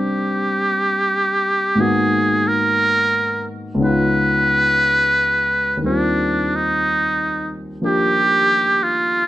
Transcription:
Already playing: grand piano C3 G3 A#3 C4 D4 D#4 D5, muted trumpet G4
1.75 grand piano G#2 D#3 A#3 B3
1.80 grand piano F#4, muted trumpet G#4
2.48 muted trumpet A#4
3.74 grand piano C#2 C#3
3.79 grand piano B3 D#4
3.85 grand piano F4, muted trumpet B4
5.77 grand piano D#2 D#3
5.83 grand piano G3 C4, muted trumpet D4
5.89 grand piano F4
6.56 muted trumpet D#4
7.82 grand piano F3 A#3 D4 G4
7.86 muted trumpet G4
8.83 muted trumpet F4

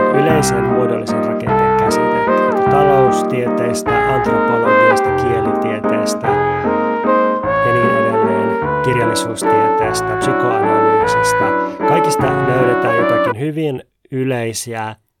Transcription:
Already playing: grand piano F3 G3 A#3 D#4, trumpet C5
0.14 trumpet G4
0.29 grand piano C2 C3
0.68 grand piano F3 G3 A#3 D#4
1.07 grand piano F3 G3 A#3 D#4
1.47 grand piano C2, trumpet A4
1.86 grand piano F3 G3 A#3 D#4, trumpet A#4
2.27 grand piano F3 G3 A#3 D#4, trumpet C5
2.55 trumpet G4
2.66 grand piano C2
3.06 grand piano F3 G3 A#3 D#4
3.46 grand piano F3 G3 A#3 D#4
3.86 grand piano A#1, trumpet G#4
4.25 grand piano G#3 A#3 C4 D#4, trumpet A#4
4.65 grand piano G#3 A#3 C4 D#4, trumpet C5
4.92 trumpet G4
5.05 grand piano F1
5.45 grand piano G#3 A#3 C4 D#4
5.84 grand piano G#3 A#3 C4 D#4
6.24 grand piano F1 F2, trumpet G#4
6.64 grand piano G#3 A#3 C4 D#4, trumpet A#4
7.03 grand piano G#3 A#3 C4 D#4, trumpet C5
7.40 grand piano A1, trumpet C5
7.46 trumpet C#5
7.82 grand piano G3 A3 A#3 C#4
8.12 trumpet A4
8.22 grand piano G3 A3 A#3 C#4
8.26 trumpet A#4
8.62 grand piano D2, trumpet B4
9.01 grand piano F#3 C#4 D4 E4
9.41 grand piano F#3 C#4 D4 E4, trumpet A4
9.82 grand piano A1, trumpet F#4
10.22 grand piano F#3 C#4 D4 E4
10.51 trumpet G4
10.61 grand piano F#3 C#4 D4 E4, trumpet A4
11.01 grand piano A1, trumpet B4
11.40 grand piano F#3 C#4 D4 E4
11.80 grand piano F#3 C#4 D4 E4, trumpet A4
12.19 grand piano A1 C#3, trumpet F#4
12.58 grand piano F#3 C#4 D4 E4
12.88 trumpet C#5
12.97 grand piano F#3 C#4 D4 E4
13.02 trumpet D5
13.27 trumpet B4

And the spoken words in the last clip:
Että yleisen muodollisen rakenteen käsite, että taloustieteestä, antropologiasta, kielitieteestä ja niin edelleen, kirjallisuustieteestä, psykoanalyysistä, kaikista löydetään jotakin hyvin yleisiä